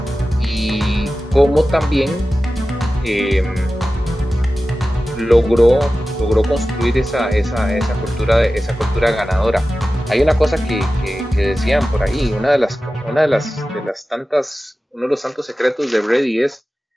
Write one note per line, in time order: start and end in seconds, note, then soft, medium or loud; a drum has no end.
0.00 12.28 B3 medium
0.00 12.28 F#4 medium
0.00 12.28 A4 medium
0.00 4.30 D5 medium
0.07 0.14 B1 loud
0.07 mid tom medium
0.07 open hi-hat loud
0.07 tambourine medium
0.19 0.27 B1 loud
0.19 0.26 B2 medium
0.19 closed hi-hat medium
0.19 closed hi-hat soft
0.31 0.42 B2 loud
0.31 kick loud
0.31 closed hi-hat soft
0.31 tambourine medium
0.44 finger snap medium
0.44 snare soft
0.44 closed hi-hat soft
0.56 0.64 B1 medium
0.56 open hi-hat loud
0.56 tambourine medium
0.69 0.73 B2 medium
0.69 finger snap medium
0.69 closed hi-hat medium
0.69 mid tom loud
0.81 0.92 B2 medium
0.81 kick loud
0.81 snare loud
0.81 clap loud
0.81 closed hi-hat soft
0.81 tambourine medium
0.94 1.02 F#1 medium
0.94 1.01 B2 loud
0.94 closed hi-hat soft
1.06 1.14 D3 medium
1.06 open hi-hat loud
1.06 tambourine medium
1.19 closed hi-hat medium
1.32 1.47 B1 loud
1.32 1.42 D3 loud
1.32 kick loud
1.32 closed hi-hat medium
1.32 tambourine medium
1.44 1.48 A3 medium
1.44 closed hi-hat soft
1.56 1.64 B1 medium
1.56 1.67 D3 medium
1.56 kick medium
1.56 open hi-hat loud
1.56 tambourine medium
1.69 1.79 F#3 medium
1.69 closed hi-hat soft
1.69 closed hi-hat medium
1.69 mid tom loud
1.82 kick loud
1.82 snare loud
1.82 clap loud
1.82 closed hi-hat medium
1.82 tambourine medium
1.94 2.02 B1 medium
1.94 2.01 B2 loud
1.94 closed hi-hat soft
1.94 mid tom medium
2.07 2.14 F#3 loud
2.07 snare soft
2.07 open hi-hat loud
2.07 tambourine medium
2.19 2.27 B1 loud
2.19 closed hi-hat soft
2.32 2.39 B2 medium
2.32 kick loud
2.32 closed hi-hat medium
2.32 tambourine medium
2.44 2.51 B3 medium
2.44 finger snap medium
2.44 snare soft
2.44 closed hi-hat soft
2.56 2.64 B1 loud
2.56 2.64 A3 medium
2.56 open hi-hat loud
2.56 tambourine medium
2.69 2.83 B3 medium
2.69 finger snap medium
2.69 closed hi-hat soft
2.69 mid tom loud
2.81 2.86 B2 loud
2.81 kick loud
2.81 snare loud
2.81 clap loud
2.81 closed hi-hat soft
2.81 tambourine medium
2.94 3.02 F#1 medium
2.94 3.01 B2 loud
2.94 closed hi-hat soft
3.06 open hi-hat loud
3.06 tambourine medium
3.19 3.26 B3 medium
3.19 closed hi-hat soft
3.31 3.47 B1 loud
3.31 3.39 B1 medium
3.31 kick loud
3.31 closed hi-hat soft
3.31 tambourine medium
3.44 3.51 B3 medium
3.44 closed hi-hat soft
3.44 mid tom medium
3.56 3.64 B1 medium
3.56 3.83 F#3 medium
3.56 kick medium
3.56 open hi-hat loud
3.56 tambourine medium
3.69 snare medium
3.69 closed hi-hat soft
3.81 3.86 B2 medium
3.81 kick loud
3.81 snare loud
3.81 clap loud
3.81 closed hi-hat medium
3.81 tambourine medium
3.94 4.10 A1 loud
3.94 3.98 A2 medium
3.94 closed hi-hat soft
4.06 4.14 E3 medium
4.06 mid tom medium
4.06 open hi-hat loud
4.06 tambourine medium
4.19 4.49 B1 loud
4.19 4.23 D3 medium
4.19 closed hi-hat soft
4.31 4.42 B2 loud
4.31 12.30 F#5 medium
4.31 kick loud
4.31 closed hi-hat medium
4.31 tambourine medium
4.44 finger snap medium
4.44 snare soft
4.44 closed hi-hat soft
4.56 4.64 B1 loud
4.56 open hi-hat loud
4.56 tambourine medium
4.69 4.73 B2 medium
4.69 finger snap medium
4.69 closed hi-hat medium
4.69 mid tom loud
4.82 4.92 B2 medium
4.82 kick loud
4.82 snare loud
4.82 clap loud
4.82 closed hi-hat soft
4.82 tambourine medium
4.94 5.02 F#1 medium
4.94 5.01 B2 loud
4.94 closed hi-hat soft
5.07 5.14 D3 medium
5.07 open hi-hat loud
5.07 tambourine medium
5.19 closed hi-hat soft
5.31 5.47 B1 loud
5.31 5.42 D3 loud
5.31 kick loud
5.31 closed hi-hat soft
5.31 tambourine medium
5.44 5.48 A3 medium
5.44 closed hi-hat soft
5.56 5.64 B1 medium
5.56 5.67 D3 medium
5.56 kick medium
5.56 open hi-hat loud
5.56 tambourine medium
5.69 5.80 F#3 medium
5.69 closed hi-hat soft
5.69 closed hi-hat medium
5.69 mid tom medium
5.82 kick loud
5.82 snare loud
5.82 clap loud
5.82 closed hi-hat medium
5.82 tambourine medium
5.94 6.02 B1 medium
5.94 6.01 B2 loud
5.94 closed hi-hat soft
5.94 mid tom loud
6.06 6.11 B2 medium
6.06 snare soft
6.06 open hi-hat loud
6.06 tambourine medium
6.19 6.27 B1 loud
6.19 closed hi-hat soft
6.31 6.39 B2 medium
6.31 kick loud
6.31 closed hi-hat medium
6.31 tambourine medium
6.44 6.51 B3 medium
6.44 finger snap medium
6.44 snare soft
6.44 closed hi-hat soft
6.56 6.64 B1 loud
6.56 6.64 A3 medium
6.56 open hi-hat loud
6.56 tambourine medium
6.69 6.83 B3 medium
6.69 finger snap medium
6.69 closed hi-hat medium
6.69 mid tom medium
6.82 6.86 B2 loud
6.82 kick loud
6.82 snare loud
6.82 clap loud
6.82 closed hi-hat medium
6.82 tambourine medium
6.94 7.02 F#1 medium
6.94 7.01 B2 loud
6.94 closed hi-hat soft
7.06 open hi-hat loud
7.06 tambourine medium
7.19 7.26 B3 medium
7.19 closed hi-hat medium
7.31 7.47 B1 loud
7.31 7.39 B1 medium
7.31 kick loud
7.31 closed hi-hat medium
7.31 tambourine medium
7.44 7.51 B3 medium
7.44 closed hi-hat soft
7.44 mid tom medium
7.56 7.64 B1 medium
7.56 7.83 A3 medium
7.56 kick medium
7.56 open hi-hat loud
7.56 tambourine medium
7.69 snare medium
7.69 closed hi-hat medium
7.81 7.86 B3 medium
7.81 kick loud
7.81 snare loud
7.81 clap loud
7.81 closed hi-hat medium
7.81 tambourine medium
7.94 8.02 B1 medium
7.94 8.01 B2 loud
7.94 closed hi-hat soft
8.07 8.14 B1 loud
8.07 mid tom medium
8.07 open hi-hat loud
8.07 tambourine medium
8.19 8.27 B1 loud
8.19 8.26 B2 loud
8.19 closed hi-hat soft
8.32 8.42 B2 loud
8.32 kick loud
8.32 closed hi-hat medium
8.32 tambourine medium
8.44 finger snap medium
8.44 snare soft
8.44 closed hi-hat soft
8.57 8.64 B1 loud
8.57 open hi-hat loud
8.57 tambourine medium
8.69 8.73 B2 medium
8.69 finger snap medium
8.69 closed hi-hat medium
8.69 mid tom medium
8.81 8.92 B2 medium
8.81 kick loud
8.81 snare loud
8.81 clap loud
8.81 closed hi-hat medium
8.81 tambourine medium
8.94 9.02 F#1 medium
8.94 9.01 B2 loud
8.94 closed hi-hat soft
9.07 9.14 D3 medium
9.07 open hi-hat loud
9.07 tambourine medium
9.19 closed hi-hat medium
9.31 9.47 B1 loud
9.31 9.42 D3 loud
9.31 kick loud
9.31 closed hi-hat medium
9.31 tambourine medium
9.44 9.48 A3 medium
9.44 closed hi-hat soft
9.56 9.64 B1 medium
9.56 9.67 D3 medium
9.56 kick medium
9.56 open hi-hat loud
9.56 tambourine medium
9.69 9.79 F#3 medium
9.69 closed hi-hat medium
9.69 closed hi-hat soft
9.69 mid tom medium
9.82 kick loud
9.82 snare loud
9.82 clap loud
9.82 closed hi-hat medium
9.82 tambourine loud
9.94 10.02 B1 medium
9.94 10.01 B2 loud
9.94 closed hi-hat soft
9.94 mid tom medium
10.07 10.11 B2 medium
10.07 snare soft
10.07 open hi-hat loud
10.07 tambourine medium
10.19 10.27 B1 loud
10.19 closed hi-hat medium
10.30 10.39 B2 medium
10.30 kick loud
10.30 closed hi-hat medium
10.30 tambourine medium
10.44 10.51 B3 medium
10.44 finger snap medium
10.44 snare soft
10.44 closed hi-hat soft
10.57 10.64 B1 loud
10.57 10.64 A3 medium
10.57 open hi-hat loud
10.57 tambourine medium
10.69 10.83 B3 medium
10.69 finger snap medium
10.69 closed hi-hat medium
10.69 mid tom medium
10.82 10.86 B2 loud
10.82 kick loud
10.82 snare loud
10.82 clap loud
10.82 closed hi-hat medium
10.82 tambourine medium
10.94 11.02 F#1 medium
10.94 11.01 B2 loud
10.94 closed hi-hat soft
11.06 open hi-hat loud
11.06 tambourine medium
11.19 11.26 B3 medium
11.19 closed hi-hat medium
11.32 11.47 B1 loud
11.32 11.39 B1 medium
11.32 kick loud
11.32 closed hi-hat medium
11.32 tambourine medium
11.44 11.51 B3 medium
11.44 closed hi-hat soft
11.44 mid tom medium
11.57 11.87 B1 loud
11.57 11.83 A3 medium
11.57 kick medium
11.57 mid tom medium
11.57 open hi-hat loud
11.57 tambourine medium
11.69 snare medium
11.69 closed hi-hat medium
11.81 11.86 B3 medium
11.81 kick loud
11.81 snare loud
11.81 clap loud
11.81 closed hi-hat medium
11.81 tambourine medium
11.94 12.10 F#1 loud
11.94 12.01 B2 loud
11.94 closed hi-hat soft
12.06 12.14 B1 loud
12.06 snare medium
12.06 mid tom medium
12.06 open hi-hat loud
12.06 tambourine medium
12.12 snare medium
12.12 tambourine medium
12.19 12.27 F#1 medium
12.19 12.26 B2 loud
12.19 snare medium
12.19 closed hi-hat medium
12.19 tambourine medium
12.25 snare medium
12.25 tambourine medium
12.32 13.88 B2 medium
12.32 12.42 B2 loud
12.32 13.88 B3 medium
12.32 13.88 A4 medium
12.32 13.88 D5 medium
12.70 12.73 B2 medium
12.82 12.92 B2 medium
12.94 13.01 B2 loud
13.07 13.14 D3 medium
13.32 13.42 D3 loud
13.44 13.48 A3 medium
13.57 13.67 D3 medium
13.69 13.79 F#3 medium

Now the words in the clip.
y cómo también em, logró, logró construir esa, esa, esa, cultura, esa cultura ganadora. Hay una cosa que, que, decían por ahí, una de las, una de las, de las tantas, uno de los tantos secretos de Brady es,